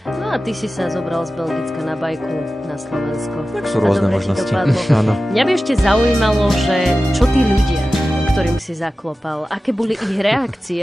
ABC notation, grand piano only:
X:1
M:4/4
L:1/8
Q:1/4=84
K:Cm
V:1 name="Grand piano"
[CEGe]2 [CEGde]2 [CEGe]2 [CEGde]2 | [B,DFd]2 [B,DFd]2 [B,DFd]2 [B,DFf] [CEGe] | [CEGe]2 [CEGe] [CEGe] [CEGe]2 [CEGe]2 |]
V:2 name="Grand piano" clef=bass
[C,,C,]8 | [B,,,B,,]6- [B,,,B,,] z | C,3 z4 z |]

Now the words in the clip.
no a ty si sa zobral z Belgicka na bajku na Slovensko. Tak sú A rôzne možnosti. Mňa by ešte zaujímalo, že čo tí ľudia, ktorým si zaklopal, aké boli ich reakcie,